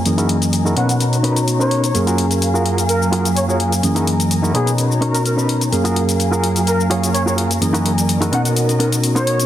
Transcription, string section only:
0.00 0.74 F#3 medium
0.00 0.74 G#5 medium
0.06 0.76 A#4 medium
0.06 0.76 D#5 medium
0.77 1.94 D#4 medium
0.77 1.94 C#5 medium
0.77 1.94 A#5 medium
1.95 4.52 F#3 medium
1.95 3.82 A#4 medium
1.95 3.82 F5 medium
1.95 4.52 G#5 medium
3.84 4.54 A#4 medium
3.84 4.54 D#5 medium
4.55 5.72 D#4 medium
4.55 5.72 C#5 medium
4.55 5.72 A#5 medium
5.73 8.30 F#3 medium
5.73 9.46 A#4 medium
5.73 7.60 F5 medium
5.73 7.60 G#5 medium
7.62 9.46 D#5 medium
7.62 8.32 G#5 medium
8.33 9.46 C#4 medium

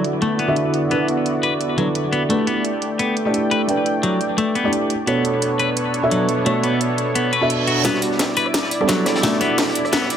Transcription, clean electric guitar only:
0.22 0.38 A3 medium
0.39 0.55 B3 medium
0.91 1.07 B3 medium
1.43 1.53 B4 medium
1.78 1.88 F#3 medium
2.12 2.22 B3 medium
2.30 2.46 A3 medium
2.47 2.63 B3 medium
2.99 3.15 B3 medium
3.51 3.61 B4 medium
4.03 4.19 F#3 medium
4.38 4.54 A3 medium
4.55 4.71 B3 medium
5.08 5.23 B3 medium
5.59 5.69 B4 medium
6.11 6.27 F#3 medium
6.46 6.63 A3 medium
6.63 6.79 B3 medium
7.15 7.31 B3 medium
7.33 7.49 B4 medium
7.67 7.84 F#4 medium
7.85 8.01 B3 medium
8.37 8.47 B4 medium
8.89 9.04 F#3 medium
9.23 9.40 A3 loud
9.41 9.57 B3 loud
9.93 10.09 B3 medium

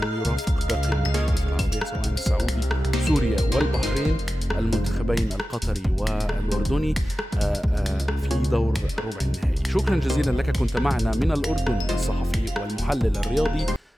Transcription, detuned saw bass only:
0.25 0.37 C#2 loud
0.47 1.03 C#2 loud
1.05 1.70 C#2 loud
2.04 2.16 C2 loud
2.26 2.82 C2 loud
2.84 3.37 C2 loud
3.38 3.53 A#1 medium
3.52 3.82 C2 medium
3.83 3.95 G1 loud
4.05 4.62 F1 loud
4.64 5.29 F1 medium
5.62 5.74 D#1 medium
5.84 6.41 D#1 loud
6.43 7.08 D#1 medium
7.41 7.53 C#2 loud
7.63 8.20 C#2 loud
8.22 8.87 C#2 loud
9.20 9.32 C2 loud
9.43 9.99 C2 loud
10.01 10.66 C2 loud
10.77 11.14 A#1 medium
11.13 11.21 G1 medium
11.22 11.78 F1 loud
11.80 12.45 F1 loud
12.78 12.91 D#1 loud
13.01 13.57 D#1 medium
13.59 13.76 D#1 loud

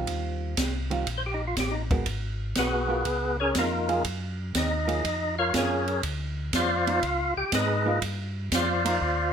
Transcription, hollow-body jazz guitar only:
0.00 0.54 D#3 medium
0.00 0.54 G3 medium
0.00 0.54 C4 medium
0.00 0.55 F4 medium
0.90 1.05 D#3 medium
0.90 1.05 G3 medium
0.90 1.05 C4 medium
0.90 1.06 F4 medium
1.91 2.05 G#3 medium
1.91 2.05 B3 medium
1.91 2.05 F#4 medium
1.91 2.05 A#4 medium
2.89 3.03 B3 medium
2.89 3.04 F4 medium
2.89 3.04 A#4 medium
3.89 4.03 F#3 medium
3.89 4.03 A#3 medium
3.89 4.03 F4 medium
3.89 4.03 G#4 medium
4.87 5.02 F#3 medium
4.87 5.02 A#3 medium
4.87 5.02 F4 medium
4.87 5.03 G#4 medium
5.54 5.84 F#3 medium
5.54 5.85 A#3 medium
5.54 5.85 F4 medium
5.54 5.85 G#4 medium
6.87 7.01 B3 medium
6.87 7.01 D#4 medium
6.87 7.02 F4 medium
7.86 8.00 A#3 medium
7.86 8.00 D#4 medium
7.86 8.01 F4 medium
8.85 8.99 A#3 medium
8.85 9.00 D#4 medium
8.85 9.00 F4 medium

